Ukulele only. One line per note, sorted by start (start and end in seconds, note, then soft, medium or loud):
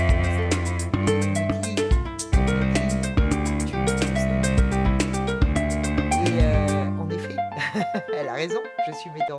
0.00 0.22 E5 medium
0.24 0.37 C5 medium
0.38 0.50 A4 medium
0.52 0.64 F4 medium
0.65 0.92 E4 medium
0.94 1.06 F4 medium
1.07 1.21 A4 loud
1.21 1.34 C5 medium
1.36 1.62 E5 medium
1.63 1.77 C5 medium
1.78 1.90 A4 medium
1.91 2.04 F4 medium
2.05 2.32 E4 medium
2.33 2.46 G4 medium
2.47 2.61 A#4 loud
2.61 2.74 C5 medium
2.75 3.02 E5 medium
3.03 3.17 C5 loud
3.17 3.30 A#4 medium
3.32 3.44 G4 medium
3.45 3.72 E4 medium
3.73 3.86 G4 medium
3.87 4.00 A#4 loud
4.01 4.14 C5 medium
4.15 4.42 E5 medium
4.43 4.57 C5 loud
4.57 4.70 A#4 medium
4.71 4.84 G4 medium
4.85 5.12 E4 medium
5.13 5.26 G4 medium
5.27 5.41 A#4 loud
5.41 5.54 C5 medium
5.55 5.82 E5 medium
5.83 5.96 C5 loud
5.97 6.10 C5 medium
6.11 6.25 G5 medium
6.25 6.39 C5 medium
6.53 6.66 G4 medium
6.68 6.81 G4 medium
6.81 7.08 F4 medium
7.10 7.22 A4 medium
7.23 7.37 C5 medium
7.38 7.51 F5 medium
7.52 7.79 A5 medium
7.80 7.93 F5 medium
7.94 8.07 C5 medium
8.08 8.21 A4 medium
8.22 8.49 F4 medium
8.50 8.63 A4 medium
8.64 8.78 C5 medium
8.78 8.91 F5 medium
8.92 9.19 A5 medium
9.20 9.28 F5 medium